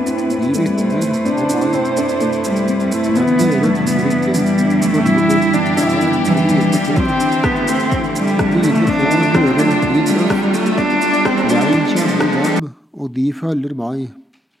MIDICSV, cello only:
0, 0, Header, 1, 2, 480
1, 0, Start_track
1, 0, Key_signature, 0, "minor"
1, 0, Tempo, 476190
1, 1261, Time_signature, 4, 2, 24, 8
1, 12696, End_track
2, 0, Start_track
2, 0, Title_t, "Cello"
2, 0, Program_c, 0, 42
2, 64, Note_on_c, 0, 60, 79
2, 303, Note_off_c, 0, 60, 0
2, 539, Note_on_c, 0, 55, 79
2, 1021, Note_on_c, 0, 57, 88
2, 1036, Note_off_c, 0, 55, 0
2, 1264, Note_on_c, 0, 62, 110
2, 1280, Note_off_c, 0, 57, 0
2, 1750, Note_on_c, 0, 60, 92
2, 1765, Note_off_c, 0, 62, 0
2, 1992, Note_on_c, 0, 62, 80
2, 2007, Note_off_c, 0, 60, 0
2, 2226, Note_off_c, 0, 62, 0
2, 2467, Note_on_c, 0, 55, 81
2, 2939, Note_on_c, 0, 57, 91
2, 2954, Note_off_c, 0, 55, 0
2, 3183, Note_on_c, 0, 59, 107
2, 3198, Note_off_c, 0, 57, 0
2, 3663, Note_on_c, 0, 57, 90
2, 3678, Note_off_c, 0, 59, 0
2, 3900, Note_on_c, 0, 59, 83
2, 3915, Note_off_c, 0, 57, 0
2, 4141, Note_off_c, 0, 59, 0
2, 4377, Note_on_c, 0, 55, 83
2, 4856, Note_on_c, 0, 57, 91
2, 4871, Note_off_c, 0, 55, 0
2, 5095, Note_on_c, 0, 64, 107
2, 5110, Note_off_c, 0, 57, 0
2, 5578, Note_on_c, 0, 62, 93
2, 5593, Note_off_c, 0, 64, 0
2, 5816, Note_on_c, 0, 64, 83
2, 5832, Note_off_c, 0, 62, 0
2, 6059, Note_off_c, 0, 64, 0
2, 6308, Note_on_c, 0, 52, 84
2, 6784, Note_on_c, 0, 55, 89
2, 6799, Note_off_c, 0, 52, 0
2, 7022, Note_on_c, 0, 60, 104
2, 7037, Note_off_c, 0, 55, 0
2, 7501, Note_on_c, 0, 59, 88
2, 7516, Note_off_c, 0, 60, 0
2, 7744, Note_on_c, 0, 60, 84
2, 7759, Note_off_c, 0, 59, 0
2, 7983, Note_off_c, 0, 60, 0
2, 8226, Note_on_c, 0, 55, 84
2, 8709, Note_on_c, 0, 57, 96
2, 8724, Note_off_c, 0, 55, 0
2, 8951, Note_on_c, 0, 62, 115
2, 8966, Note_off_c, 0, 57, 0
2, 9431, Note_on_c, 0, 60, 98
2, 9446, Note_off_c, 0, 62, 0
2, 9666, Note_on_c, 0, 62, 87
2, 9681, Note_off_c, 0, 60, 0
2, 9904, Note_off_c, 0, 62, 0
2, 10147, Note_on_c, 0, 55, 95
2, 10628, Note_on_c, 0, 57, 96
2, 10643, Note_off_c, 0, 55, 0
2, 10863, Note_on_c, 0, 62, 109
2, 10878, Note_off_c, 0, 57, 0
2, 11342, Note_on_c, 0, 60, 94
2, 11357, Note_off_c, 0, 62, 0
2, 11586, Note_on_c, 0, 62, 90
2, 11601, Note_off_c, 0, 60, 0
2, 11824, Note_off_c, 0, 62, 0
2, 12063, Note_on_c, 0, 53, 90
2, 12543, Note_on_c, 0, 55, 104
2, 12558, Note_off_c, 0, 53, 0
2, 12696, Note_off_c, 0, 55, 0
2, 12696, End_track
0, 0, End_of_file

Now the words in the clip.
de vitner om meg. Men dere tror ikke, fordi dere ikke er av mine får. Mine får hører min røst. Jeg kjenner dem, og de følger meg.